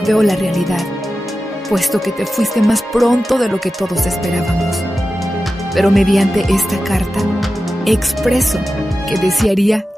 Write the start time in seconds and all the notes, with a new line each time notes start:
Already playing: G#3
0.04 C#2 D#3 C#4 G#4 C#5 D#5, closed hi-hat
0.16 C#4 C#5
0.28 D#3 D#5, closed hi-hat
0.41 D#4 C#5
0.54 D#3 D#4 A#4, closed hi-hat
0.66 C#4, closed hi-hat
0.78 D#3 D#5, closed hi-hat
0.90 D#4 C#5
1.02 D#3 G#4 D#5, closed hi-hat
1.15 C#4 C#5
1.27 D#3 D#4, closed hi-hat
1.41 D#4
1.52 D#3 C#5 D#5
1.64 C#4 C#5, closed hi-hat
1.77 D#3 D#5, closed hi-hat
1.89 D#4 C#5
2.01 C#2 D#3 D#4 C5, closed hi-hat
2.14 C#4
2.26 D#3 D#5, closed hi-hat
2.38 D#4 C#5, closed hi-hat
2.50 D#3 A#4 D#5, closed hi-hat
2.63 C#4 C#5, closed hi-hat
2.75 D#3 D#4, closed hi-hat
2.88 D#4
3.00 D#3 G#4 D#5, closed hi-hat
3.12 C#4 C#5
3.24 D#3 D#5, closed hi-hat
3.37 C#4 C#5
3.49 G#1 C#4 D#4 C#5
3.62 D#3, closed hi-hat
3.74 D#3 D#5, closed hi-hat
3.86 G#4 C#5
3.98 F2 F3 G#3 C4 F4 G4 F5, kick, closed hi-hat
4.12 G#3
4.23 F3 C5, closed hi-hat
4.36 C4 G#4
4.48 F3 C5, kick, closed hi-hat
4.60 G#3 G#4, closed hi-hat
4.72 F3 F4, closed hi-hat
4.85 C4
4.97 F3 C5 G5, kick, closed hi-hat
5.09 G#3 G#4
5.22 F3 C5, closed hi-hat
5.34 C4 G#4
5.46 F3 F4, kick, clap
5.59 G#3, closed hi-hat
5.71 F2 F3 C5, closed hi-hat
5.83 C4 G#4
5.95 F2 F3 C5 G#5, kick, closed hi-hat
6.07 G#3 G#4
6.19 F3 F4 F5, closed hi-hat
6.32 C4
6.44 F3 C5, kick, closed hi-hat
6.57 G#3 G#4, closed hi-hat
6.69 F3 C5 C#5, closed hi-hat
6.81 C4 G#4
6.93 F3 F4 C5, kick, closed hi-hat
7.06 G#3
7.18 F2 F3 C5, closed hi-hat
7.30 C4 G#4
7.43 F2 F3 C5, kick, clap
7.55 G#3 G#4, closed hi-hat
7.67 F3 F4, closed hi-hat
7.81 C4
7.91 C#2 D#3 C#4 G#4 D#5, kick, closed hi-hat
8.04 C#4 C#5
8.16 D#3 D#5, closed hi-hat
8.28 D#4 C#5
8.41 D#3 D#4, kick, closed hi-hat
8.54 C#4, closed hi-hat
8.66 D#3 D#5, closed hi-hat
8.78 D#4 C#5
8.90 D#3 D#5 G#5, kick, closed hi-hat
9.03 C#4 C#5
9.15 D#3 D#4, closed hi-hat
9.28 D#4
9.40 D#3 D#5 G5, kick, clap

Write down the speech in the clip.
veo la realidad, puesto que te fuiste más pronto de lo que todos esperábamos. Pero mediante esta carta, expreso que desearía